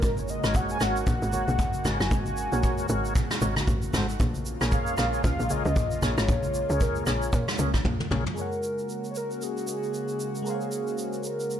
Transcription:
Already playing: analog synth pad C#3 G#3
0.02 log drum bass G#1, analog synth pad A#3 F#4, soft synth lead A#4, kick, shaker
0.17 soft synth lead C#5, high conga, shaker
0.28 soft synth lead D#5, shaker
0.43 log drum bass G#1, tonewheel organ F#4 A#4 C#5, cross-stick, shaker
0.54 soft synth lead F#5, kick, shaker
0.69 soft synth lead G#5, shaker
0.80 log drum bass G#1, tonewheel organ F#4 A#4 C#5, soft synth lead F#5, cross-stick, shaker
0.96 shaker
1.07 log drum bass A#1, kick, shaker
1.22 log drum bass G#1, shaker
1.33 tonewheel organ F#4 A#4 C#5, high conga, shaker
1.48 log drum bass A#1, high conga, shaker
1.59 log drum bass G#1, kick, low conga, shaker
1.74 high conga, shaker
1.85 log drum bass G#1, tonewheel organ F#4 A#4 C#5, soft synth lead G#5, cross-stick, high conga, low conga, shaker
2.00 log drum bass F#1, cross-stick, shaker
2.11 log drum bass G#1, kick, shaker
2.26 high conga, shaker
2.37 shaker
2.52 log drum bass A#1, tonewheel organ F#4 A#4 C#5, shaker
2.63 kick, shaker
2.78 shaker
2.89 log drum bass G#1, tonewheel organ F#4 A#4 C#5, shaker
3.05 shaker
3.15 kick, shaker
3.31 cross-stick, snare, shaker
3.41 log drum bass G#1, tonewheel organ F#4 A#4 C#5, high conga, shaker
3.56 cross-stick, high conga, shaker
3.68 log drum bass A1, analog synth pad D#3 A3 C4, kick, low conga, shaker
3.82 high conga, shaker
3.93 log drum bass G#1, tonewheel organ F#4 A4 C5, cross-stick, snare, high conga, low conga, shaker
4.09 shaker
4.20 log drum bass A#1, analog synth pad C#3 G#3 A#3 F4, kick, shaker
4.34 high conga, shaker
4.46 shaker
4.61 log drum bass A#1, tonewheel organ G#4 A#4 C#5, cross-stick, shaker
4.72 soft synth lead F5, kick, shaker
4.87 shaker
4.97 log drum bass A#1, tonewheel organ G#4 A#4 C#5, cross-stick, shaker
5.14 shaker
5.24 log drum bass C#2, soft synth lead F5, kick, shaker
5.39 log drum bass A#1, shaker
5.50 tonewheel organ G#4 A#4 C#5, soft synth lead D#5, high conga, shaker
5.65 log drum bass C#2, high conga, shaker
5.76 log drum bass A#1, kick, low conga, shaker
5.91 high conga, shaker
6.02 log drum bass A#1, tonewheel organ G#4 A#4 C#5, soft synth lead C#5, cross-stick, high conga, low conga, shaker
6.18 log drum bass G#1, cross-stick, shaker
6.29 log drum bass A#1, kick, low conga, shaker
6.43 high conga, shaker
6.54 shaker
6.69 log drum bass C#2, tonewheel organ G#4 A#4 C#5, shaker
6.81 soft synth lead A#4, kick, shaker
6.96 shaker
7.06 log drum bass A#1, tonewheel organ G#4 A#4 C#5, soft synth lead C#5, cross-stick, shaker
7.22 shaker
7.33 log drum bass A#2, kick, shaker
7.48 cross-stick, snare, shaker
7.59 log drum bass C#2, tonewheel organ G#4 A#4 C#5, high conga, shaker
7.74 kick, cross-stick, high conga, shaker
7.85 log drum bass A#1, kick, high tom, low conga
8.00 mid tom, high conga
8.11 log drum bass A#1, tonewheel organ G#4 A#4 C#5, mid tom, high conga, low conga
8.26 floor tom
8.34 analog synth pad C#3 G#3 A#3 F#4, fm electric piano G#3 G#4 A#4, shaker
8.39 soft synth lead A#4, fm electric piano C#5 F#5
8.52 shaker
8.63 shaker
8.79 shaker
8.89 shaker
9.04 shaker
9.11 soft synth lead C#5, shaker
9.17 soft synth lead A#4
9.31 shaker
9.42 soft synth lead G#4, shaker
9.57 shaker
9.67 shaker
9.83 shaker
9.94 shaker
10.08 shaker
10.20 shaker
10.35 shaker
10.42 fm electric piano G#3 G#4 A#4, shaker
10.47 soft synth lead G#4, fm electric piano C5 F5
10.54 fm electric piano C#5
10.61 shaker
10.72 shaker
10.87 shaker
10.98 shaker
11.13 shaker
11.24 soft synth lead A#4, shaker
11.40 shaker
11.50 shaker

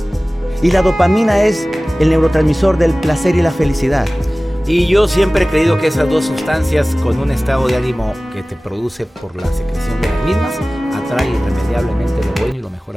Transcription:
Already playing: nylon-string guitar G#2 D#4 G#4 C5, string quartet G#3
0.11 sub bass E1, string quartet C#3 E3 B3, nylon-string guitar E3, kick, shaker
0.28 shaker
0.42 nylon-string guitar B4
0.57 shaker
0.71 cello G#4, finger snap, kick, shaker
0.87 shaker
1.00 sub bass E2
1.16 shaker
1.29 nylon-string guitar E4 G#4 B4, cello E4, kick, shaker
1.45 shaker
1.73 finger snap, shaker
1.87 sub bass B1, cello D#4, kick, shaker
2.03 shaker
2.13 shaker
2.23 shaker
2.33 shaker
2.45 nylon-string guitar E3, cello C#4, kick, shaker
2.61 shaker
2.75 nylon-string guitar B4
2.89 shaker
3.03 finger snap, kick, shaker
3.19 shaker
3.33 sub bass E2
3.49 shaker
3.62 sub bass E1, nylon-string guitar E4 G#4 B4, kick, shaker
3.78 shaker
3.91 sub bass G#1
4.06 finger snap, shaker
4.20 nylon-string guitar E4, kick, shaker
4.36 shaker
4.65 shaker
4.78 sub bass G#1, nylon-string guitar G#2, string quartet C3 D#3 G#3 D#4, kick, shaker
4.93 shaker
5.08 nylon-string guitar D#4, cello D#4
5.22 shaker
5.37 cello D#4, finger snap, kick, shaker
5.52 shaker
5.66 sub bass G#2
5.81 shaker
5.94 nylon-string guitar C4 D#4 G#4, cello C4, kick, shaker
6.10 shaker
6.38 finger snap, shaker
6.53 sub bass D#2, nylon-string guitar C4, cello C4, kick, shaker
6.69 shaker
6.97 shaker
7.11 sub bass B1, nylon-string guitar B2, string quartet A3 B3 F#4, cello A3, kick, shaker
7.27 shaker
7.41 nylon-string guitar D#4
7.56 shaker
7.58 shaker
7.61 shaker
7.64 shaker
7.66 shaker
7.68 finger snap, kick, shaker
7.70 cello B3, shaker
7.84 shaker
7.99 sub bass F#1, cello B3
8.14 shaker
9.16 cross-stick
9.39 cross-stick
9.44 sub bass E1, string quartet C#3 E3 G#3 B3, nylon-string guitar E3 B4, kick, closed hi-hat, shaker
9.59 closed hi-hat
9.74 cello B3, shaker
9.88 closed hi-hat, shaker
10.02 cello D#4, nylon-string guitar G#4, finger snap, kick, closed hi-hat, shaker
10.17 closed hi-hat
10.31 sub bass E2, shaker
10.47 closed hi-hat, shaker
10.61 nylon-string guitar C#4, cello C#4, kick, closed hi-hat, shaker
10.92 shaker
11.05 closed hi-hat, shaker
11.19 sub bass B1, nylon-string guitar A4, finger snap, kick, closed hi-hat, shaker
11.34 nylon-string guitar B4, closed hi-hat
11.49 cello B3, shaker
11.54 shaker
11.59 shaker
11.63 closed hi-hat, shaker
11.77 nylon-string guitar E3 B4, kick, closed hi-hat, shaker
12.07 shaker
12.22 finger snap, closed hi-hat, shaker
12.36 nylon-string guitar G#4, finger snap, kick, closed hi-hat, shaker

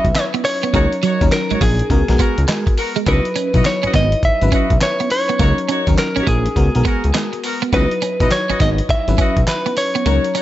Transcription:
Already playing: fm electric piano F#3 C#4 D#4 E4 B4, clean electric guitar E5
0.05 analog synth bass B1, kick, closed hi-hat
0.15 clean electric guitar C#5, snare, clap, closed hi-hat, tambourine
0.34 clean electric guitar B3, closed hi-hat
0.45 clean electric guitar C#5, muted clean electric guitar stroke, open hi-hat, tambourine
0.63 clean electric guitar B3, closed hi-hat
0.73 analog synth bass C#2, fm electric piano F#3 C#4 D#4 A#4, clean electric guitar A#3, horn section D#4 F#4 C#5, kick, closed hi-hat, tambourine
0.92 closed hi-hat
1.03 clean electric guitar F#3, horn section D#4 F#4 C#5, closed hi-hat, tambourine
1.21 analog synth bass D#2, fm electric piano F#3 C#4 D#4 A#4, muted clean electric guitar stroke, kick, closed hi-hat
1.32 clean electric guitar A#4, muted clean electric guitar stroke, snare, clap, closed hi-hat, tambourine
1.50 analog synth bass A#1, clean electric guitar G#3, horn section D#4 F#4 C#5, closed hi-hat
1.61 analog synth bass A#1, clean electric guitar A#3 G#4, kick, open hi-hat, tambourine
1.79 closed hi-hat
1.90 analog synth bass C#2, fm electric piano G#3 B3 F#4 A#4, kick, closed hi-hat
2.08 analog synth bass B1, fm electric piano G#3 B3 F#4 A#4, snare, closed hi-hat
2.19 horn section B3 F#4 A#4, clean electric guitar B3, kick, closed hi-hat, tambourine
2.38 analog synth bass C#2, closed hi-hat
2.48 clean electric guitar G#3, snare, clap, closed hi-hat, tambourine
2.67 muted clean electric guitar stroke, kick, closed hi-hat
2.77 horn section B3 F#4 A#4, open hi-hat, tambourine
2.96 clean electric guitar G#3, closed hi-hat
3.06 analog synth bass C#2, fm electric piano F#3 D#4 E4 B4, clean electric guitar B3 B4, horn section E4 F#4 B4 D#5, kick, closed hi-hat, tambourine
3.25 closed hi-hat
3.36 clean electric guitar C#4, closed hi-hat, tambourine
3.54 analog synth bass B1, fm electric piano F#3 D#4 E4 B4, horn section E4 F#4 B4 D#5, muted clean electric guitar stroke, kick, closed hi-hat
3.65 clean electric guitar C#5, muted clean electric guitar stroke, snare, clap, closed hi-hat, tambourine
3.83 analog synth bass G#1, clean electric guitar C#4, horn section E4 F#4 B4 D#5, closed hi-hat
3.94 analog synth bass G#1, clean electric guitar B3 D#5, kick, snare, closed hi-hat, tambourine
4.12 closed hi-hat
4.23 analog synth bass G#1, clean electric guitar E5, kick, closed hi-hat
4.41 analog synth bass G#1, fm electric piano F#3 C#4 E4 B4, closed hi-hat
4.52 clean electric guitar C#4, horn section E4 F#4 B4 D#5, kick, closed hi-hat, tambourine
4.70 analog synth bass B1, kick, closed hi-hat
4.81 clean electric guitar C#5, snare, clap, closed hi-hat, tambourine
5.00 clean electric guitar B3, closed hi-hat
5.10 clean electric guitar C#5, muted clean electric guitar stroke, open hi-hat, tambourine
5.29 clean electric guitar B3, closed hi-hat
5.39 analog synth bass C#2, fm electric piano F#3 C#4 D#4 A#4, clean electric guitar A#3, horn section D#4 F#4 C#5, kick, closed hi-hat, tambourine
5.58 closed hi-hat
5.68 clean electric guitar C#4, horn section D#4 F#4 C#5, closed hi-hat, tambourine
5.87 analog synth bass D#2, fm electric piano F#3 C#4 D#4 A#4, muted clean electric guitar stroke, kick, closed hi-hat
5.98 clean electric guitar A#4, muted clean electric guitar stroke, snare, clap, closed hi-hat, tambourine
6.16 analog synth bass A#1, clean electric guitar C#4, horn section D#4 F#4 C#5, closed hi-hat
6.23 clean electric guitar A#3 G4, kick, closed hi-hat
6.27 analog synth bass A#1, clean electric guitar G#4, tambourine
6.46 closed hi-hat
6.56 analog synth bass C#2, fm electric piano G#3 B3 F#4 A#4, kick, closed hi-hat
6.75 analog synth bass B1, fm electric piano G#3 B3 F#4 A#4, closed hi-hat
6.85 clean electric guitar B3, horn section B3 F#4 A#4, kick, closed hi-hat, tambourine
7.04 analog synth bass C#2, closed hi-hat
7.14 clean electric guitar G#3, snare, clap, closed hi-hat, tambourine
7.33 muted clean electric guitar stroke, closed hi-hat
7.43 horn section B3 F#4 A#4, open hi-hat, tambourine
7.62 clean electric guitar B3, closed hi-hat
7.72 analog synth bass C#2, fm electric piano F#3 D#4 E4 B4, clean electric guitar B3 B4, horn section E4 F#4 B4 D#5, kick, closed hi-hat, tambourine
7.91 closed hi-hat
8.02 clean electric guitar C#4, closed hi-hat, tambourine
8.20 analog synth bass B1, fm electric piano F#3 D#4 E4 B4, horn section E4 F#4 B4 D#5, muted clean electric guitar stroke, kick, closed hi-hat
8.31 clean electric guitar C#5, muted clean electric guitar stroke, snare, clap, closed hi-hat, tambourine
8.49 analog synth bass G#1, clean electric guitar C#4, horn section E4 F#4 B4 D#5, closed hi-hat
8.60 analog synth bass G#1, clean electric guitar B3 D#5, kick, snare, closed hi-hat, tambourine
8.78 closed hi-hat
8.89 analog synth bass G#1, clean electric guitar E5, kick, closed hi-hat
9.08 analog synth bass G#1, fm electric piano F#3 C#4 E4 B4, closed hi-hat
9.18 clean electric guitar C#4, horn section E4 F#4 B4 D#5, kick, closed hi-hat, tambourine
9.37 analog synth bass B1, kick, closed hi-hat
9.47 clean electric guitar B4, snare, clap, closed hi-hat, tambourine
9.66 clean electric guitar B3, closed hi-hat
9.77 clean electric guitar C#5, muted clean electric guitar stroke, open hi-hat, tambourine
9.95 clean electric guitar B3, closed hi-hat
10.05 analog synth bass C#2, fm electric piano F#3 C#4 D#4 A#4, clean electric guitar A#3, horn section D#4 F#4 C#5, closed hi-hat, tambourine
10.24 closed hi-hat
10.34 clean electric guitar C#4, horn section D#4 F#4 C#5, closed hi-hat, tambourine

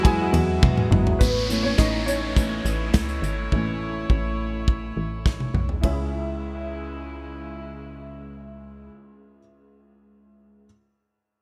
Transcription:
Already playing: analog synth bass E2, grand piano F#3 G#3 D#4 E4 F#4 D#5 E5 F#5, string section F#3 G#3 E4
0.03 steel-string acoustic guitar E3 G#3 B3 F#4, grand piano G#4 G#5, kick, ride
0.33 analog synth bass E2, floor tom, ride
0.62 steel-string acoustic guitar E2 B2 E3 G#3 B3 F#4, kick, high tom
0.78 mid tom
0.91 analog synth bass G#1, steel-string acoustic guitar E3 G#3 B3 F#4, grand piano F#3 G#3 E4, mid tom
1.07 floor tom
1.19 analog synth bass A1, string section A3 E4 C#5, grand piano B3 B4, kick, closed hi-hat, downlifter
1.49 grand piano E3 A3 C#4, closed hi-hat
1.63 grand piano C#4 C#5
1.78 analog synth bass A1, grand piano D#4 D#5, kick, snare, closed hi-hat
2.06 grand piano C#4 C#5, closed hi-hat
2.36 grand piano E3 A3 C#4, kick, closed hi-hat
2.65 analog synth bass A1, closed hi-hat
2.94 analog synth bass C#2, kick, snare, closed hi-hat
3.09 closed hi-hat
3.22 analog synth bass G#1, closed hi-hat
3.52 analog synth bass A1, grand piano E3 A3 C#4, kick
4.10 analog synth bass A1, kick
4.68 kick
4.96 analog synth bass A1
5.26 kick, snare
5.40 high tom
5.54 analog synth bass B1, mid tom
5.69 floor tom
5.81 grand piano C#2 E4 G#4 C#5, analog synth bass C#2, string section C#3 G#3 E4, kick, ride
5.85 grand piano E5

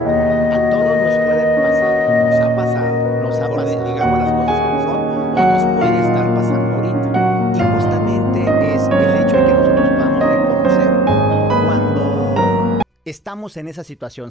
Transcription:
0.04 grand piano D#2, flute D#5
0.30 grand piano D#5
0.56 grand piano F#4
0.81 grand piano A#4
1.06 grand piano B4
1.32 grand piano A#4
1.57 grand piano C#4
1.82 grand piano F#4
2.07 grand piano A#2
2.32 grand piano D#5
2.57 grand piano F#4
2.82 grand piano A#4
3.06 grand piano B4
3.30 grand piano A#4
3.55 grand piano C#4
3.80 grand piano F#4
4.01 grand piano D#2 F#4 F#5
4.25 grand piano D#4
4.48 grand piano A#3 G#4 G#5
4.72 grand piano C#4
4.94 grand piano D#4
5.16 grand piano C#4
5.37 grand piano F#3 F#4 F#5
5.60 grand piano A#3
5.81 grand piano A#2 F4 F5
6.04 grand piano D#4
6.27 grand piano A#3
6.50 grand piano C#4
6.72 grand piano D#4
6.94 grand piano C#4
7.14 grand piano F#3 F#4 F#5
7.39 grand piano A#3
7.59 grand piano G#1 F4 F5
7.82 grand piano D#4
8.04 grand piano A#3
8.26 grand piano C4
8.47 grand piano C#4 D#4 D#5
8.71 grand piano C4
8.91 grand piano F#3 C#4 C#5
9.14 grand piano A#3
9.34 grand piano D#2 C4 C5
9.57 grand piano D#4
9.77 grand piano A#3 C#4 C#5
10.01 grand piano C4
10.21 grand piano C#4 D#4 D#5
10.44 grand piano C4
10.65 grand piano F#3 C4 C5
10.87 grand piano A#3
11.07 grand piano G#1 G#4 G#5
11.30 grand piano D#4
11.50 grand piano A#3 B4 B5
11.73 grand piano B3
11.94 grand piano C#4
12.16 grand piano B3
12.36 grand piano F#3 A#4 A#5
12.59 grand piano A#3

